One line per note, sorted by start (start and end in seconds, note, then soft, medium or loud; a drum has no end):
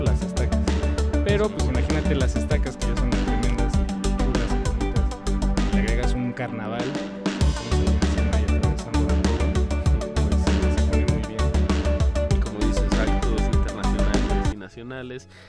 0.00 2.47 F#3 medium
0.00 2.47 A3 medium
0.00 7.37 D4 medium
0.06 0.18 D2 loud
0.06 0.14 D3 medium
0.06 0.17 F#3 medium
0.06 kick loud
0.06 closed hi-hat medium
0.21 0.32 F#3 loud
0.21 closed hi-hat soft
0.36 0.48 D2 medium
0.36 0.45 D3 medium
0.36 0.47 F#4 medium
0.36 closed hi-hat medium
0.52 0.64 D2 medium
0.52 0.62 A3 loud
0.52 closed hi-hat soft
0.67 0.79 D2 loud
0.67 0.75 F#3 loud
0.67 0.78 A4 medium
0.67 snare loud
0.67 closed hi-hat medium
0.83 0.94 D2 medium
0.83 0.93 A3 medium
0.83 0.94 D4 medium
0.83 closed hi-hat soft
0.98 1.09 D2 medium
0.98 1.08 A4 medium
0.98 closed hi-hat medium
1.13 1.25 D2 medium
1.13 1.24 D4 loud
1.13 1.21 D4 medium
1.13 closed hi-hat soft
1.29 1.40 C2 loud
1.29 1.36 D3 medium
1.29 1.39 F#3 loud
1.29 kick loud
1.29 closed hi-hat medium
1.44 1.54 A3 medium
1.44 closed hi-hat soft
1.59 1.71 D2 medium
1.59 1.67 D3 medium
1.59 1.70 F#4 medium
1.59 closed hi-hat medium
1.74 1.86 D2 medium
1.74 1.81 D4 medium
1.74 snare soft
1.74 closed hi-hat soft
1.90 2.01 D2 loud
1.90 2.00 F#3 medium
1.90 1.98 F#3 loud
1.90 snare loud
1.90 closed hi-hat medium
2.05 2.17 D2 medium
2.05 2.16 F#3 loud
2.05 2.17 D4 medium
2.05 closed hi-hat soft
2.21 2.32 D2 medium
2.21 2.31 F#4 medium
2.21 kick loud
2.21 closed hi-hat medium
2.36 2.47 D2 medium
2.36 2.46 A3 loud
2.36 2.44 D4 loud
2.36 closed hi-hat soft
2.51 2.63 G1 loud
2.51 2.59 G3 medium
2.51 7.37 G3 medium
2.51 7.37 B3 medium
2.51 2.62 B4 medium
2.51 kick loud
2.51 closed hi-hat medium
2.66 2.77 B3 medium
2.66 closed hi-hat soft
2.82 2.93 G1 medium
2.82 2.89 G3 medium
2.82 2.92 B4 loud
2.82 closed hi-hat medium
2.97 3.09 G1 medium
2.97 3.07 D4 loud
2.97 closed hi-hat soft
3.12 3.24 G1 loud
3.12 3.23 G3 medium
3.12 3.20 B3 loud
3.12 snare loud
3.12 closed hi-hat medium
3.27 3.39 G1 medium
3.27 3.38 B3 medium
3.27 3.39 G4 medium
3.27 closed hi-hat soft
3.43 3.55 G1 loud
3.43 3.53 G4 medium
3.43 closed hi-hat medium
3.58 3.70 G1 medium
3.58 3.65 D4 medium
3.58 3.66 G4 medium
3.58 closed hi-hat soft
3.74 3.85 D1 loud
3.74 3.84 G3 medium
3.74 3.81 G3 medium
3.74 kick loud
3.74 closed hi-hat medium
3.89 3.99 G3 loud
3.89 closed hi-hat soft
4.04 4.16 G1 medium
4.04 4.12 G3 medium
4.04 4.15 G4 medium
4.04 closed hi-hat medium
4.19 4.31 G1 medium
4.19 4.30 B3 loud
4.19 snare soft
4.19 closed hi-hat soft
4.35 4.46 G1 loud
4.35 4.43 B3 loud
4.35 4.45 B4 medium
4.35 snare loud
4.35 closed hi-hat medium
4.50 4.62 G1 medium
4.50 4.61 B3 medium
4.50 4.62 G4 medium
4.50 closed hi-hat soft
4.65 4.77 G1 medium
4.65 4.76 B4 loud
4.65 kick medium
4.65 closed hi-hat medium
4.81 4.92 G1 medium
4.81 4.91 D4 medium
4.81 4.88 G4 loud
4.81 closed hi-hat soft
4.96 5.08 G1 loud
4.96 5.06 G3 loud
4.96 5.04 G3 medium
4.96 kick loud
4.96 closed hi-hat medium
5.11 5.22 B3 medium
5.11 closed hi-hat soft
5.26 5.38 G1 medium
5.26 5.34 G3 medium
5.26 5.37 G4 medium
5.26 closed hi-hat medium
5.42 5.53 G1 medium
5.42 5.48 D4 medium
5.42 closed hi-hat soft
5.57 5.69 G1 loud
5.57 5.68 G3 medium
5.57 5.65 B3 loud
5.57 snare loud
5.57 closed hi-hat medium
5.72 5.84 G1 medium
5.72 5.83 G3 loud
5.72 5.84 G4 loud
5.72 closed hi-hat soft
5.88 5.99 G1 medium
5.88 5.98 G4 medium
5.88 closed hi-hat medium
6.03 6.15 G1 medium
6.03 6.14 B3 loud
6.03 6.11 G4 medium
6.03 closed hi-hat soft
6.80 snare medium
6.95 snare medium
7.26 snare medium
7.41 7.52 D2 loud
7.41 7.49 D3 medium
7.41 7.56 F#3 medium
7.41 12.27 F#3 medium
7.41 12.27 A3 medium
7.41 14.53 D4 medium
7.41 kick loud
7.41 closed hi-hat medium
7.41 crash loud
7.56 7.63 D4 loud
7.56 closed hi-hat soft
7.71 7.83 D2 loud
7.71 7.79 D3 medium
7.71 7.86 F#4 loud
7.71 open hi-hat medium
7.87 7.98 D2 medium
7.87 7.97 F#3 medium
7.87 closed hi-hat soft
8.02 8.14 D2 loud
8.02 8.10 F#3 loud
8.02 8.12 F#4 medium
8.02 snare loud
8.02 closed hi-hat medium
8.18 8.29 D2 medium
8.18 8.29 D4 medium
8.18 8.24 D5 medium
8.18 closed hi-hat soft
8.33 8.44 D2 medium
8.33 8.47 A3 loud
8.33 open hi-hat medium
8.48 8.59 D2 medium
8.48 8.56 D4 loud
8.48 8.59 D5 medium
8.48 closed hi-hat soft
8.63 8.75 C2 loud
8.63 8.71 D3 medium
8.63 8.78 F#4 medium
8.63 kick loud
8.63 closed hi-hat medium
8.79 8.93 F#3 medium
8.79 closed hi-hat soft
8.94 9.05 D2 medium
8.94 9.02 D3 medium
8.94 9.09 D4 loud
8.94 open hi-hat medium
9.09 9.21 D2 medium
9.09 9.24 A4 medium
9.09 snare soft
9.09 closed hi-hat soft
9.24 9.36 D2 loud
9.24 9.39 F#3 medium
9.24 9.33 F#3 loud
9.24 snare loud
9.24 closed hi-hat medium
9.40 9.51 D2 medium
9.40 9.46 D4 loud
9.40 9.52 D4 loud
9.40 closed hi-hat soft
9.55 9.67 D2 loud
9.55 9.70 F#4 loud
9.55 kick medium
9.55 open hi-hat medium
9.70 9.82 D2 medium
9.70 9.81 F#3 medium
9.70 9.78 D4 loud
9.70 closed hi-hat soft
9.86 9.97 D2 loud
9.86 9.94 D3 medium
9.86 9.96 F#4 medium
9.86 kick loud
9.86 closed hi-hat medium
10.01 10.07 D5 medium
10.01 closed hi-hat soft
10.16 10.28 D2 loud
10.16 10.24 D3 medium
10.16 10.31 A3 loud
10.16 open hi-hat medium
10.32 10.43 D2 medium
10.32 10.42 D5 medium
10.32 closed hi-hat soft
10.47 10.58 D2 loud
10.47 10.55 F#3 loud
10.47 10.62 F#4 medium
10.47 snare loud
10.47 closed hi-hat medium
10.62 10.74 D2 medium
10.62 10.77 F#3 medium
10.62 10.74 D4 loud
10.62 closed hi-hat soft
10.77 10.89 D2 loud
10.77 10.92 D4 loud
10.77 open hi-hat medium
10.93 11.04 D2 medium
10.93 11.01 D4 loud
10.93 11.07 A4 medium
10.93 closed hi-hat soft
11.08 11.20 C2 loud
11.08 11.16 D3 medium
11.08 11.23 F#3 medium
11.08 kick loud
11.08 closed hi-hat medium
11.23 11.30 D4 loud
11.23 closed hi-hat soft
11.39 11.50 D2 loud
11.39 11.47 D3 medium
11.39 11.53 F#4 loud
11.39 open hi-hat medium
11.54 11.66 D2 medium
11.54 11.65 F#3 medium
11.54 snare soft
11.54 closed hi-hat soft
11.69 11.81 D2 loud
11.69 11.77 F#3 loud
11.69 11.80 F#4 medium
11.69 snare loud
11.69 closed hi-hat medium
11.85 11.96 D2 medium
11.85 11.96 D4 loud
11.85 11.91 D5 medium
11.85 closed hi-hat soft
12.00 12.12 D2 medium
12.00 12.15 A3 medium
12.00 kick loud
12.00 open hi-hat medium
12.15 12.27 D2 medium
12.15 12.23 D4 loud
12.15 12.26 D5 medium
12.15 closed hi-hat soft
12.31 12.42 G1 loud
12.31 14.53 G3 medium
12.31 12.38 G3 medium
12.31 14.53 B3 medium
12.31 12.45 G4 medium
12.31 kick loud
12.31 closed hi-hat medium
12.46 12.61 G3 medium
12.46 closed hi-hat soft
12.61 12.73 G1 medium
12.61 12.69 G3 medium
12.61 12.76 D4 loud
12.61 open hi-hat medium
12.77 12.88 G1 medium
12.77 12.91 B4 medium
12.77 closed hi-hat soft
12.92 13.03 G1 loud
12.92 13.06 G3 medium
12.92 13.00 B3 loud
12.92 snare loud
12.92 closed hi-hat medium
13.07 13.19 G1 medium
13.07 13.13 D4 loud
13.07 13.19 G4 loud
13.07 closed hi-hat soft
13.22 13.34 G1 loud
13.22 13.37 G4 loud
13.22 open hi-hat medium
13.38 13.49 G1 medium
13.38 13.48 G3 medium
13.38 13.46 G4 loud
13.38 closed hi-hat soft
13.53 13.65 D1 loud
13.53 13.61 G3 medium
13.53 13.64 G4 medium
13.53 kick loud
13.53 closed hi-hat medium
13.68 13.75 D5 medium
13.68 closed hi-hat soft
13.83 13.95 G1 loud
13.83 13.92 G3 medium
13.83 13.98 B3 loud
13.83 open hi-hat medium
13.99 14.10 G1 medium
13.99 14.09 D5 medium
13.99 snare soft
13.99 closed hi-hat soft
14.14 14.26 G1 loud
14.14 14.22 B3 loud
14.14 14.29 G4 medium
14.14 snare loud
14.14 closed hi-hat medium
14.29 14.41 G1 medium
14.29 14.44 G3 medium
14.29 14.41 G4 loud
14.29 closed hi-hat soft
14.45 14.53 G1 medium
14.45 14.53 D4 loud
14.45 kick medium
14.45 open hi-hat medium